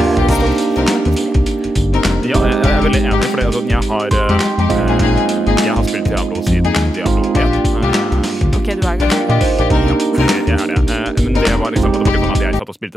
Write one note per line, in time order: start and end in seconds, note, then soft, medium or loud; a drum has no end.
0.00 0.29 A#3 medium
0.00 0.29 D4 medium
0.00 0.30 F4 medium
0.00 0.30 G4 loud
0.17 0.27 A#1 loud
0.17 0.29 A#3 medium
0.17 0.29 F4 medium
0.17 0.29 G4 medium
0.17 closed hi-hat medium
0.17 floor tom loud
0.29 0.53 C2 loud
0.29 1.09 A#3 medium
0.29 0.46 C4 medium
0.29 1.10 D4 medium
0.29 0.47 D#4 medium
0.29 1.10 D#4 medium
0.29 1.10 G4 medium
0.29 0.47 A#4 loud
0.29 kick loud
0.29 closed hi-hat loud
0.29 crash loud
0.46 closed hi-hat medium
0.58 closed hi-hat medium
0.58 tambourine medium
0.76 0.86 C2 medium
0.76 0.88 C4 medium
0.76 0.88 D#4 medium
0.76 0.88 A#4 medium
0.76 closed hi-hat soft
0.87 snare loud
0.87 clap medium
0.87 closed hi-hat medium
0.87 tambourine medium
1.05 1.15 D#2 medium
1.05 closed hi-hat medium
1.17 closed hi-hat medium
1.17 tambourine medium
1.34 1.44 C2 loud
1.34 kick loud
1.34 closed hi-hat medium
1.46 closed hi-hat medium
1.46 tambourine medium
1.64 1.69 G1 soft
1.64 closed hi-hat medium
1.75 2.00 G1 loud
1.75 kick medium
1.75 closed hi-hat medium
1.75 tambourine medium
1.94 2.05 C4 medium
1.94 2.05 D#4 medium
1.94 2.05 A#4 medium
1.94 closed hi-hat medium
2.04 2.20 F1 medium
2.04 snare loud
2.04 clap loud
2.04 closed hi-hat medium
2.04 tambourine medium
2.23 closed hi-hat soft
2.34 2.49 F1 loud
2.34 2.42 G3 medium
2.34 3.30 C4 medium
2.34 3.30 D#4 medium
2.34 3.30 G4 loud
2.34 kick medium
2.34 closed hi-hat medium
2.34 tambourine medium
2.41 3.33 G#3 loud
2.52 closed hi-hat medium
2.64 2.88 F1 loud
2.64 2.82 G#3 medium
2.64 2.82 D#4 medium
2.64 2.82 G4 loud
2.64 kick loud
2.64 closed hi-hat medium
2.82 closed hi-hat soft
2.93 kick loud
2.93 closed hi-hat medium
2.93 tambourine medium
3.11 3.21 G#1 medium
3.11 3.23 G#3 medium
3.11 3.23 D#4 medium
3.11 3.23 G4 medium
3.11 closed hi-hat medium
3.22 snare loud
3.22 clap medium
3.22 closed hi-hat medium
3.22 tambourine medium
3.41 3.51 G1 loud
3.41 closed hi-hat medium
3.52 closed hi-hat medium
3.52 tambourine medium
3.70 3.80 F1 medium
3.70 kick medium
3.70 closed hi-hat medium
3.82 closed hi-hat medium
3.82 tambourine medium
4.00 closed hi-hat medium
4.11 4.19 F2 medium
4.11 4.38 C6 medium
4.11 kick medium
4.11 closed hi-hat medium
4.11 tambourine medium
4.29 4.38 F2 medium
4.29 4.40 G#3 medium
4.29 4.41 D#4 medium
4.29 4.41 G4 medium
4.29 closed hi-hat soft
4.40 4.68 G5 medium
4.40 snare loud
4.40 clap loud
4.40 closed hi-hat medium
4.40 tambourine medium
4.58 4.68 F2 loud
4.58 4.70 G#3 medium
4.58 4.70 D#4 medium
4.58 4.70 G4 medium
4.58 closed hi-hat soft
4.69 5.18 A#1 loud
4.69 5.65 G#3 loud
4.69 5.65 C4 medium
4.69 5.65 D#4 medium
4.69 5.66 F4 loud
4.69 4.97 D#5 medium
4.69 kick medium
4.69 closed hi-hat medium
4.69 tambourine medium
4.88 4.98 A#3 medium
4.88 4.98 D#4 medium
4.88 4.99 G#4 medium
4.88 closed hi-hat medium
4.99 5.17 A#3 loud
4.99 5.17 D#4 medium
4.99 5.17 G#4 loud
4.99 kick loud
4.99 closed hi-hat medium
5.18 closed hi-hat medium
5.29 closed hi-hat medium
5.29 tambourine medium
5.47 5.56 G#1 loud
5.47 5.58 A#3 medium
5.47 5.58 D#4 medium
5.47 5.58 G#4 medium
5.47 closed hi-hat soft
5.58 snare loud
5.58 clap medium
5.58 closed hi-hat medium
5.58 tambourine medium
5.76 5.86 G#1 medium
5.76 closed hi-hat medium
5.87 closed hi-hat medium
5.87 tambourine medium
6.05 6.15 A#1 loud
6.05 kick medium
6.05 closed hi-hat medium
6.17 closed hi-hat medium
6.17 tambourine medium
6.35 6.40 F2 soft
6.35 closed hi-hat medium
6.47 6.71 F2 loud
6.47 kick medium
6.47 closed hi-hat medium
6.47 tambourine medium
6.65 6.76 A#3 medium
6.65 6.76 D#4 medium
6.65 6.76 G#4 medium
6.65 closed hi-hat medium
6.75 6.91 D#2 medium
6.75 snare loud
6.75 clap loud
6.75 closed hi-hat medium
6.75 tambourine medium
6.94 closed hi-hat soft
7.05 7.20 G#1 medium
7.05 7.27 G#3 medium
7.05 7.27 C4 medium
7.05 7.27 D#4 medium
7.05 7.27 F4 medium
7.05 kick medium
7.05 closed hi-hat medium
7.05 tambourine medium
7.24 closed hi-hat medium
7.34 7.59 A#1 loud
7.34 8.15 A#3 medium
7.34 8.15 D4 medium
7.34 7.53 D4 loud
7.34 8.16 F4 medium
7.34 7.53 F4 medium
7.34 8.16 G4 medium
7.34 7.53 G4 loud
7.34 kick loud
7.34 closed hi-hat medium
7.53 closed hi-hat medium
7.65 kick loud
7.65 closed hi-hat medium
7.65 tambourine medium
7.82 7.92 C2 medium
7.82 7.94 D4 medium
7.82 7.94 F4 medium
7.82 7.94 G4 medium
7.82 closed hi-hat soft
7.94 snare loud
7.94 clap loud
7.94 closed hi-hat medium
7.94 tambourine medium
8.12 8.21 C2 medium
8.12 closed hi-hat medium
8.23 snare medium
8.23 open hi-hat medium
8.23 tambourine medium
8.41 8.50 D2 medium
8.41 kick medium
8.41 closed hi-hat medium
8.53 kick medium
8.53 closed hi-hat medium
8.53 tambourine medium
8.71 closed hi-hat medium
8.82 8.89 A#1 medium
8.82 kick medium
8.82 closed hi-hat medium
8.82 tambourine medium
9.00 9.09 A#1 medium
9.00 9.11 D4 medium
9.00 9.11 F4 medium
9.00 9.12 G4 medium
9.00 closed hi-hat medium
9.11 9.29 A#4 medium
9.11 9.28 G5 medium
9.11 snare loud
9.11 clap loud
9.11 closed hi-hat medium
9.11 tambourine medium
9.29 9.39 A#2 medium
9.29 9.41 D4 medium
9.29 9.41 F4 medium
9.29 9.41 G4 medium
9.29 9.40 D#5 medium
9.29 closed hi-hat medium
9.41 9.58 D#4 medium
9.41 9.58 C5 medium
9.41 kick loud
9.41 open hi-hat medium
9.41 tambourine medium
9.59 9.68 A#1 loud
9.59 9.70 D4 medium
9.59 9.69 D4 medium
9.59 9.70 F4 medium
9.59 9.70 G4 medium
9.59 9.87 A#4 medium
9.59 closed hi-hat medium
9.70 9.94 C2 loud
9.70 10.51 A#3 medium
9.70 9.88 C4 loud
9.70 10.51 D4 medium
9.70 10.51 D#4 medium
9.70 9.88 D#4 medium
9.70 10.51 G4 medium
9.70 9.88 A#4 loud
9.70 kick loud
9.70 closed hi-hat medium
9.88 closed hi-hat medium
10.00 closed hi-hat medium
10.00 tambourine medium
10.17 10.27 C2 medium
10.17 10.29 C4 medium
10.17 10.29 D#4 medium
10.17 10.29 A#4 medium
10.17 closed hi-hat medium
10.29 snare loud
10.29 clap loud
10.29 closed hi-hat medium
10.29 tambourine medium
10.47 10.56 D#2 medium
10.47 closed hi-hat medium
10.58 closed hi-hat medium
10.58 tambourine medium
10.76 10.86 C2 medium
10.76 kick medium
10.76 closed hi-hat medium
10.88 closed hi-hat medium
10.88 tambourine medium
11.06 11.11 G1 soft
11.06 closed hi-hat medium
11.17 11.41 G1 loud
11.17 kick medium
11.17 closed hi-hat medium
11.17 tambourine medium
11.35 11.46 C4 medium
11.35 11.46 D#4 medium
11.35 11.47 A#4 medium
11.35 closed hi-hat medium
11.46 11.61 F1 loud
11.46 snare loud
11.46 clap loud
11.46 closed hi-hat medium
11.46 tambourine medium
11.65 closed hi-hat medium
11.76 11.91 F1 loud
11.76 12.60 G#3 medium
11.76 12.60 C4 medium
11.76 12.60 D#4 medium
11.76 11.84 F4 medium
11.76 kick medium
11.76 closed hi-hat medium
11.76 tambourine medium
11.83 12.60 G4 loud
11.94 closed hi-hat medium
12.05 12.29 F1 loud
12.05 12.23 G#3 medium
12.05 12.23 D#4 medium
12.05 12.23 G4 loud
12.05 kick loud
12.05 closed hi-hat medium
12.24 closed hi-hat medium
12.35 kick loud
12.35 closed hi-hat medium
12.35 tambourine medium
12.53 12.60 G#1 medium
12.53 12.60 G#3 medium
12.53 12.60 D#4 medium
12.53 12.60 G4 medium
12.53 closed hi-hat soft